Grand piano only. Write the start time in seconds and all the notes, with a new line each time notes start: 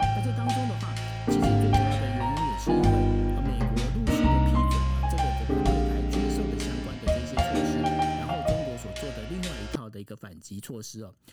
0.00 G5
0.46 G5
1.27 D3 A#3 C4 G4
1.42 F5
1.73 G5
2.20 A#5
2.37 A#5
2.66 D#3 G3 B3 F4 G#5
2.80 F#5
2.85 G5
4.07 A#3 C4 D4 D#4
4.24 A#5
4.55 C6
5.03 G#5
5.18 G5
5.49 D3 G#3 C4 G4
5.66 F5
6.12 D3 G#3 C4 G4
7.07 D#5
7.37 F5
7.53 D#3 A#3 D4 G4
7.84 G5
7.99 G5
8.29 F5
8.45 D#5